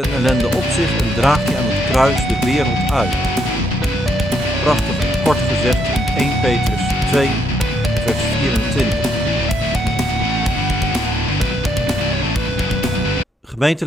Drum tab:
CC |x---x---x---x---|x---x---x---x---|x---x---x---x---|x---x---x---x---|
SD |----o-------o---|----o-------o---|----o-------o---|----o-------o---|
BD |o-oo----o-oo----|o-oo----o-oo----|o-oo----o-oo----|o-oo----o-oo----|

CC |x---x---x---x---|x---x---x---x---|x---x---x---x---|
SD |----o-------o---|----o-------o---|----o-------o---|
BD |o-oo----o-oo----|o-oo----o-oo----|o-oo----o-oo----|